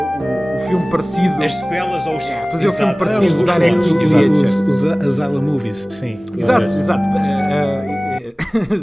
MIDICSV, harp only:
0, 0, Header, 1, 2, 480
1, 0, Start_track
1, 0, Tempo, 927357
1, 102, Time_signature, 6, 3, 24, 8
1, 585, Tempo, 988468
1, 1065, Tempo, 1073345
1, 2985, Tempo, 972447
1, 3862, End_track
2, 0, Start_track
2, 0, Title_t, "Harp"
2, 0, Program_c, 0, 46
2, 0, Note_on_c, 0, 40, 51
2, 0, Note_on_c, 0, 57, 40
2, 0, Note_on_c, 0, 62, 39
2, 0, Note_on_c, 0, 64, 41
2, 0, Note_on_c, 0, 67, 39
2, 0, Note_on_c, 0, 72, 45
2, 102, Note_on_c, 0, 36, 49
2, 117, Note_off_c, 0, 40, 0
2, 121, Note_off_c, 0, 62, 0
2, 121, Note_off_c, 0, 64, 0
2, 339, Note_off_c, 0, 57, 0
2, 345, Note_on_c, 0, 57, 39
2, 581, Note_off_c, 0, 67, 0
2, 587, Note_on_c, 0, 67, 40
2, 818, Note_off_c, 0, 72, 0
2, 824, Note_on_c, 0, 72, 45
2, 1059, Note_off_c, 0, 67, 0
2, 1064, Note_on_c, 0, 67, 37
2, 1298, Note_on_c, 0, 63, 36
2, 1537, Note_on_c, 0, 31, 46
2, 1557, Note_off_c, 0, 36, 0
2, 1557, Note_off_c, 0, 63, 0
2, 1558, Note_off_c, 0, 72, 0
2, 1560, Note_off_c, 0, 57, 0
2, 1777, Note_on_c, 0, 55, 35
2, 2013, Note_off_c, 0, 67, 0
2, 2019, Note_on_c, 0, 67, 35
2, 2264, Note_on_c, 0, 71, 38
2, 2508, Note_off_c, 0, 67, 0
2, 2514, Note_on_c, 0, 67, 36
2, 2756, Note_on_c, 0, 64, 34
2, 2984, Note_off_c, 0, 31, 0
2, 2990, Note_on_c, 0, 31, 47
2, 3004, Note_off_c, 0, 64, 0
2, 3228, Note_on_c, 0, 57, 37
2, 3465, Note_off_c, 0, 67, 0
2, 3471, Note_on_c, 0, 67, 39
2, 3577, Note_off_c, 0, 55, 0
2, 3707, Note_off_c, 0, 71, 0
2, 3713, Note_on_c, 0, 71, 45
2, 3862, Note_off_c, 0, 31, 0
2, 3862, Note_off_c, 0, 57, 0
2, 3862, Note_off_c, 0, 67, 0
2, 3862, Note_off_c, 0, 71, 0
2, 3862, End_track
0, 0, End_of_file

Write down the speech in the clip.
o, o filme parecido. As sequelas ou os. Yeah, fazia exato. o filme parecido ah, os, os, os, Asylum Movies, sim. Exato, exato. Uh, uh,